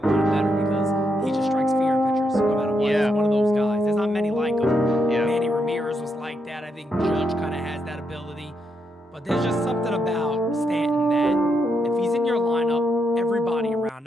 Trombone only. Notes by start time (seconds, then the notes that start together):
0.09 G3
1.24 C4
2.40 G#3
4.33 A#3
9.33 A3
10.49 D4
11.65 A#3
13.60 A3